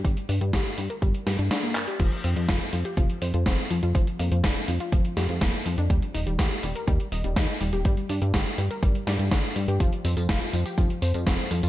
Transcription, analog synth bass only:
X:1
M:4/4
L:1/16
Q:1/4=123
K:Fmix
V:1 name="Analog synth bass" clef=bass
G,,, z G,, G,, G,,, z G,, z G,,, z G,, G,, z4 | F,,, z F,, F,, F,,, z F,, z F,,, z F,, F,, F,,, z F,, F,, | F,,, z F,, F,, F,,, z F,, z F,,, z F,, F,, F,,, z F,, F,, | E,, z E,,, E,,, E,, z E,,, z E,, z E,,, E,,, E,, z E,,, E,,, |
G,,, z G,, G,, G,,, z G,, z G,,, z G,, G,, G,,, z G,, G,, | F,,, z F,, F,, F,,, z F,, z F,,, z F,, F,, F,,, z F,, F,, |]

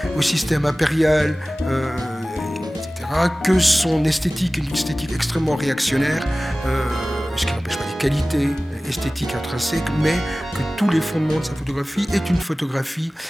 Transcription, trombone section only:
X:1
M:4/4
L:1/8
Q:"Swing" 1/4=154
K:Bbm
V:1 name="Trombone section" clef=bass
z8 | z8 | z8 | z6 [=A,CE] [_A,DF]- |
[A,DF] [D,F,A,]2 [C,F,A,]2 [D,F,B,] [D,F,B,] [_C,E,A,]- | [_C,E,A,] [A,_CE]2 z3 [^G,=B,=E] [_B,D^F]- | [B,D^F] [D,G,B,]2 [G,B,D]2 [D,G,B,] [D,G,B,] [_C,E,A,]- | [_C,E,A,] [G,_CE]2 z3 [=B,=DF] [_B,_DG] |]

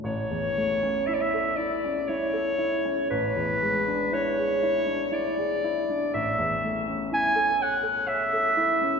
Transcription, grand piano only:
X:1
M:3/4
L:1/16
Q:1/4=60
K:A
V:1 name="Grand piano"
A,,, E,, A, C E A E C E A E C | A,,, E,, G, D E G E D E G E D | A,,, E,, A, C E A c A c A E C |]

